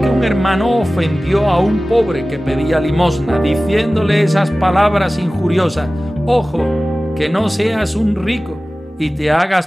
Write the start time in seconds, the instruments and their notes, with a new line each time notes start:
Already playing: analog synth pad C4 G4
0.00 picked electric bass C#2, clean electric guitar C#3 G3 C4, analog synth pad D#3 D#4 F4, tine electric piano C4 F4 G4 D#5, vibraphone F4 C#5
0.05 clean electric guitar F4
0.64 vibraphone D#4 C5
0.83 picked electric bass F2
1.23 picked electric bass C#2, vibraphone F4 C#5
1.65 clean electric guitar C#3 G3 C4 F4
2.07 vibraphone G4 D#5
2.46 picked electric bass C2, clean electric guitar G3 C4 F4, tine electric piano C4 F4 G4 D#5
2.88 picked electric bass C#2, vibraphone A#4 G5
3.28 picked electric bass D#2, clean electric guitar D#3 G3 A#3 D4, analog synth pad G3 A#3 D5, tine electric piano A#3 D#4 G4, vibraphone D#4 C5
3.33 tine electric piano D5
3.92 picked electric bass F2, vibraphone D4 A#4
4.10 picked electric bass D#3
4.51 picked electric bass D#2, clean electric guitar G3 A#3 D4, vibraphone D#4 C5
4.92 clean electric guitar D#3 G3 A#3 D4
5.34 picked electric bass G2, vibraphone G4 D#5
5.75 picked electric bass D#2, clean electric guitar G3 A#3 D4
6.16 picked electric bass D2, vibraphone F4 D5
6.55 picked electric bass D#2, clean electric guitar D#3 A#3 C4, tine electric piano A#3 D#4 G4
6.59 clean electric guitar G4, tine electric piano C5
7.38 picked electric bass G2, clean electric guitar D#3 A#3 C4 G4
7.81 picked electric bass D#2
8.21 clean electric guitar A#3 C4 G4
9.04 picked electric bass D2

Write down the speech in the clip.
que un hermano ofendió a un pobre que pedía limosna, diciéndole esas palabras injuriosas Ojo, que no seas un rico, y te hagas